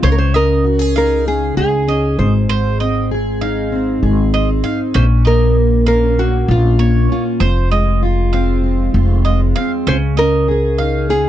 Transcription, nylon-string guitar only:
0.04 0.11 C5 medium
0.12 0.18 A#4 medium
0.18 0.35 C5 medium
0.36 0.96 A#4 loud
0.98 1.27 A#4 medium
1.28 1.56 G#4 medium
1.57 2.18 G#4 medium
2.19 3.38 C5 medium
4.95 5.04 C5 medium
5.27 5.87 A#4 loud
5.88 6.19 A#4 medium
6.19 6.50 F#4 medium
6.51 7.11 F4 medium
7.12 8.30 F4 medium
9.88 9.96 C5 medium
10.19 11.10 A#4 medium
11.10 11.29 G#4 medium

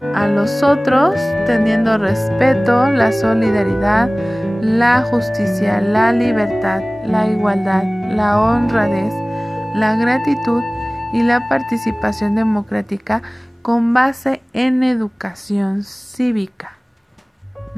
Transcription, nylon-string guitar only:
0.00 1.10 D3 soft
0.00 0.35 A3 soft
0.00 0.11 B3 soft
0.21 0.58 A4 soft
0.44 0.81 B3 soft
0.67 1.04 A4 soft
0.91 1.14 B3 soft
1.15 2.04 E3 soft
1.38 1.74 G#3 soft
1.61 1.97 C#4 soft
1.84 2.07 G#3 soft
2.07 4.88 A2 soft
2.30 2.66 E3 soft
2.54 2.90 G3 soft
2.77 3.13 E4 soft
3.00 3.37 G4 soft
3.22 3.60 E4 soft
3.46 3.84 G4 soft
3.69 4.08 E4 soft
3.94 4.33 G3 soft
4.18 4.57 E3 soft
4.42 4.82 G3 soft
4.67 4.92 E3 soft
4.93 8.29 A2 soft
5.19 5.59 A3 soft
5.44 5.85 F#3 soft
5.71 6.12 D4 soft
5.96 6.38 F#4 soft
6.24 6.67 D4 soft
6.50 6.95 F#4 soft
6.79 7.25 D4 soft
7.08 7.57 F#3 soft
7.39 7.90 A3 soft
7.72 8.22 F#3 soft
8.03 8.32 A3 soft
8.32 12.86 A2 soft
8.42 12.96 E3 soft
8.52 13.06 C#4 soft
8.63 13.17 E4 soft
8.73 8.83 A4 soft
8.83 13.37 C#5 soft

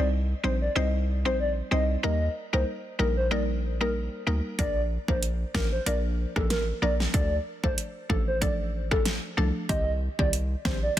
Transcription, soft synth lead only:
0.44 0.56 C5 medium
0.62 0.71 D5 medium
1.26 1.35 C5 medium
1.40 1.52 D5 medium
1.72 1.84 D#5 medium
2.04 2.25 D#5 medium
2.53 2.63 C5 medium
2.99 3.11 A#4 medium
3.17 3.27 C5 medium
3.31 3.43 D5 medium
3.81 3.90 A#4 medium
4.59 4.80 D5 medium
5.09 5.18 C5 medium
5.54 5.67 A#4 medium
5.72 5.82 C5 medium
5.86 5.99 D5 medium
6.36 6.46 A4 medium
6.50 6.62 A#4 medium
6.82 6.94 D5 medium
7.14 7.36 D5 medium
7.64 7.73 C5 medium
8.10 8.22 A4 medium
8.28 8.37 C5 medium
8.42 8.54 D5 medium
8.91 9.01 A4 medium
9.69 9.91 D#5 loud
10.19 10.29 D5 medium
10.65 10.77 C5 medium
10.83 10.93 D5 medium

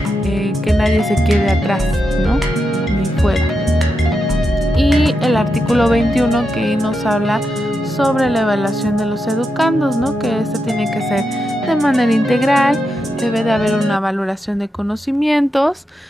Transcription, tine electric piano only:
0.00 0.66 A#2 medium
0.00 0.67 D#3 medium
0.00 0.68 G#3 medium
0.00 0.69 C#4 medium
0.00 0.70 F4 loud
0.66 1.58 A#2 medium
0.66 1.58 D#3 medium
0.66 1.59 G#3 medium
0.66 1.59 C#4 medium
0.66 1.60 F#4 loud
1.60 3.14 A#2 medium
1.60 3.14 D#3 medium
1.60 3.15 G#3 medium
1.60 3.15 C#4 medium
1.60 3.16 F#4 medium
3.17 4.08 A#2 medium
3.17 4.08 D#3 medium
3.17 4.09 G#3 medium
3.17 4.10 C#4 medium
3.17 4.10 F#4 loud
4.11 4.71 A#2 medium
4.11 4.71 D#3 medium
4.11 4.72 G#3 medium
4.11 4.72 C#4 medium
4.11 4.72 F#4 loud
4.74 5.33 A#2 medium
4.74 5.34 D#3 medium
4.74 5.34 G#3 medium
4.74 5.34 C#4 medium
4.74 5.34 G#4 loud
5.36 5.65 A#2 loud
5.36 5.65 D#3 medium
5.36 5.65 G#3 medium
5.36 5.66 C#4 medium
5.36 5.66 G#4 loud
5.67 10.64 A#2 medium
5.67 10.65 D#3 medium
5.67 10.65 G#3 medium
5.67 10.66 C#4 medium
5.71 10.66 F4 medium
10.66 13.97 A#2 medium
10.66 13.97 D#3 medium
10.66 13.97 G#3 medium
10.66 13.97 C#4 medium
10.70 13.97 F#4 medium

